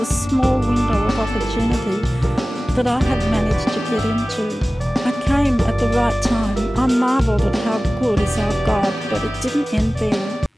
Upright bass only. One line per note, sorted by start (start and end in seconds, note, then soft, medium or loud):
0.11 0.38 F#1 loud
0.43 1.54 G1 loud
1.58 1.70 A1 medium
2.03 2.31 B1 medium
2.69 2.96 D#1 medium
3.01 3.55 E1 loud
3.98 4.25 G1 medium
4.62 4.89 E1 loud
5.27 5.54 F#1 loud
5.59 6.70 G1 loud
6.74 6.86 A1 loud
7.20 7.47 B1 loud
7.85 8.12 D#1 loud
8.17 8.71 E1 loud
9.14 9.41 G1 medium
9.78 10.05 E1 loud
10.43 10.46 F#1 loud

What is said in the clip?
a small window of opportunity that I had managed to get into. I came at the right time. I marvelled at how good is our God, but it didn't end there.